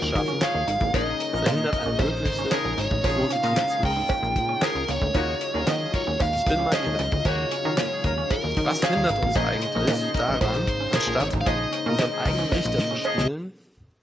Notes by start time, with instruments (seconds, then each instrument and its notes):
Already playing: analog synth pad C#3 F#3 G#3 G#4, analog polysynth G#3 D#4 F4 F#4 C#5, lead electric guitar A#4
0.02 analog synth bass D#2, muted clean electric guitar stroke, closed hi-hat
0.15 analog synth bass D#3, kick, closed hi-hat
0.28 clean electric guitar C#4
0.41 horn section F3 C#4 G#4, lead electric guitar F5, muted clean electric guitar stroke, snare, clap, closed hi-hat, cowbell
0.55 analog synth bass D#2
0.67 analog synth bass G#1, clean electric guitar D#4, closed hi-hat
0.81 analog synth bass A1, clean electric guitar A#3, kick, closed hi-hat
0.93 analog synth bass A#1, analog synth pad C#3 C#4 D#4, horn section F3 D#4 G#4, analog polysynth A#3 C#4 D#4 G#4 A#4, clean electric guitar A#3, lead electric guitar D#5, kick, closed hi-hat, cowbell
1.20 muted clean electric guitar stroke, closed hi-hat
1.33 analog synth bass A#1, horn section F3 D#4 A#4, clean electric guitar C#4
1.46 analog synth bass A#2, clean electric guitar A#3, snare, clap, closed hi-hat, cowbell
1.59 horn section F3 D#4 G#4
1.72 horn section F3 D#4 A#4, muted clean electric guitar stroke, kick, closed hi-hat
1.86 analog synth bass A#1, clean electric guitar C#4
1.99 analog synth bass A#1, clean electric guitar D#4, lead electric guitar C5, kick, closed hi-hat, cowbell
2.13 muted clean electric guitar stroke
2.25 analog synth bass G#1, kick, closed hi-hat
2.39 clean electric guitar C#4
2.51 horn section F3 D#4 G#4, lead electric guitar A#4, muted clean electric guitar stroke, snare, clap, closed hi-hat, cowbell
2.65 analog synth bass A#1
2.78 analog synth bass G#1, clean electric guitar D#4, lead electric guitar C#5, closed hi-hat
2.91 analog synth bass A1, clean electric guitar D#4, kick
3.04 analog synth bass A#1, horn section F3 D#4 G#4, analog synth pad F4, kick, closed hi-hat, cowbell
3.17 muted clean electric guitar stroke
3.30 clean electric guitar C#4, lead electric guitar F5, closed hi-hat
3.43 analog synth bass A#2, horn section F3 D#4 A#4, clean electric guitar F4
3.57 clean electric guitar D#4, snare, clap, closed hi-hat, cowbell
3.69 horn section F3 D#4 G#4
3.83 analog synth bass C#2, horn section F3 D#4 A#4, lead electric guitar G5, muted clean electric guitar stroke, kick, open hi-hat
3.97 clean electric guitar D#4
4.09 clean electric guitar C#4, kick, closed hi-hat, cowbell
4.23 analog synth bass A#1, muted clean electric guitar stroke
4.36 analog synth bass A#2, kick, closed hi-hat
4.49 clean electric guitar C#4
4.62 horn section F3 D#4 G#4, lead electric guitar A#4, muted clean electric guitar stroke, snare, clap, closed hi-hat, cowbell
4.75 analog synth bass C#2
4.88 analog synth bass C#2, clean electric guitar A#3, lead electric guitar C#5, closed hi-hat
5.02 analog synth bass D2, clean electric guitar G#3, kick
5.14 analog synth bass D#2, analog synth pad C#3 F#3 G#3 F5, horn section C#3 A#3 F#4, analog polysynth G#3 D#4 F4 F#4 C#5, clean electric guitar D#4, kick, closed hi-hat, cowbell
5.41 muted clean electric guitar stroke, closed hi-hat
5.54 analog synth bass D#2, horn section F#3 F4 A#4, clean electric guitar C#4
5.67 analog synth bass D#3, clean electric guitar A#3, lead electric guitar D#5, snare, clap, closed hi-hat, cowbell
5.80 horn section F3 C#4 G#4
5.93 horn section F#3 F4 A#4, lead electric guitar C#5, muted clean electric guitar stroke, kick, closed hi-hat
6.07 analog synth bass D#2, clean electric guitar C#4
6.20 analog synth bass D#2, clean electric guitar D#4, lead electric guitar F5, kick, closed hi-hat, cowbell
6.33 muted clean electric guitar stroke, closed hi-hat
6.46 analog synth bass C#2, kick, closed hi-hat
6.60 clean electric guitar C#4
6.72 horn section F3 C#4 G#4, lead electric guitar D#5, muted clean electric guitar stroke, snare, clap, closed hi-hat, cowbell
6.86 analog synth bass D#2
6.99 analog synth bass C#2, clean electric guitar D#4, closed hi-hat
7.12 analog synth bass D2, clean electric guitar D#4, kick, closed hi-hat
7.25 analog synth bass D#2, horn section C#3 A#3 F#4, lead electric guitar C#5, kick, closed hi-hat, cowbell
7.39 muted clean electric guitar stroke
7.51 clean electric guitar C#4, closed hi-hat
7.64 analog synth bass D#3, horn section F#3 F4 A#4, clean electric guitar C#4
7.77 clean electric guitar A#3, snare, clap, closed hi-hat, cowbell
7.90 horn section F3 C#4 G#4
8.04 analog synth bass D#2, horn section F#3 F4 A#4, muted clean electric guitar stroke, kick, closed hi-hat
8.18 clean electric guitar C#4
8.30 clean electric guitar D#4, lead electric guitar A#4, kick, closed hi-hat, cowbell
8.44 analog synth bass D#2, muted clean electric guitar stroke
8.57 analog synth bass D#3, kick, closed hi-hat
8.70 clean electric guitar C#4
8.82 horn section F3 C#4 G#4, lead electric guitar F5, muted clean electric guitar stroke, snare, clap, closed hi-hat, cowbell
8.97 analog synth bass D#2
9.09 analog synth bass G#1, clean electric guitar D#4, closed hi-hat
9.23 analog synth bass A1, clean electric guitar A#3, kick
9.35 analog synth bass A#1, horn section F3 D#4 G#4, analog polysynth A#3 C#4 D#4 G#4 C5, clean electric guitar A#3, analog synth pad D#4 C5, lead electric guitar D#5, kick, closed hi-hat, cowbell
9.62 muted clean electric guitar stroke, closed hi-hat
9.75 analog synth bass A#1, horn section F3 D#4 A#4, clean electric guitar C#4
9.88 analog synth bass A#2, clean electric guitar A#3, snare, clap, closed hi-hat, cowbell
10.01 horn section F3 D#4 G#4
10.14 horn section F3 D#4 A#4, muted clean electric guitar stroke, kick, closed hi-hat
10.28 analog synth bass A#1, clean electric guitar C#4
10.41 analog synth bass A#1, clean electric guitar D#4, lead electric guitar C5, kick, closed hi-hat, cowbell
10.54 muted clean electric guitar stroke, closed hi-hat
10.67 analog synth bass G#1, kick, closed hi-hat
10.80 clean electric guitar C#4
10.93 horn section F3 D#4 G#4, lead electric guitar A#4, muted clean electric guitar stroke, snare, clap, closed hi-hat, cowbell
11.07 analog synth bass A#1
11.20 analog synth bass G#1, clean electric guitar D#4, lead electric guitar C#5, closed hi-hat
11.33 analog synth bass A1, clean electric guitar D#4, kick, closed hi-hat
11.41 lead electric guitar F5
11.46 analog synth bass A#1, horn section F3 D#4 G#4, lead electric guitar D#5, kick, closed hi-hat, cowbell
11.60 muted clean electric guitar stroke
11.73 clean electric guitar C#4, closed hi-hat
11.86 analog synth bass A#2, horn section F3 D#4 A#4, clean electric guitar C#4
11.99 clean electric guitar D#4, snare, clap, closed hi-hat, cowbell
12.12 horn section F3 D#4 G#4
12.25 analog synth bass C#2, horn section F3 D#4 A#4, muted clean electric guitar stroke, kick, open hi-hat
12.39 clean electric guitar C#4
12.52 clean electric guitar A#3, lead electric guitar D#5, kick, snare, cowbell
12.65 analog synth bass A#1, muted clean electric guitar stroke
12.78 analog synth bass A#2, snare
12.91 clean electric guitar C#4
13.04 horn section F3 D#4 G#4, muted clean electric guitar stroke, cowbell
13.18 analog synth bass C#2, snare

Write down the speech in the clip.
schaffen, verhindert eine mögliche positive Zukunft. Ich bin mal direkt. Was hindert uns eigentlich daran, anstatt unseren eigenen Richter zu spielen,